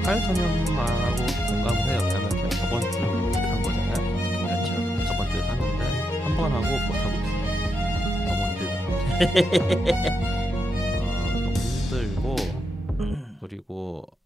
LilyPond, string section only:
\new Staff \with { instrumentName = "String section" } { \time 4/4 \key f \phrygian \tempo 4 = 146 <f ees' aes'>1 | <f des' bes'>1~ | <f des' bes'>1 | <f ees' aes'>1~ |
<f ees' aes'>1 | <f des' bes'>1~ | <f des' bes'>1 | r1 | }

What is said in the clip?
카이오토니엄 말하고 공감을 해요. 왜냐하면 제가 저번 주에 산 거잖아요. 어떻게 보면 은 그렇죠, 그렇죠. 저번 주에 샀는데 한번 하고 못 하고 있어요. 음. 너무 힘들더라고요. 어 너무 힘들고 그리고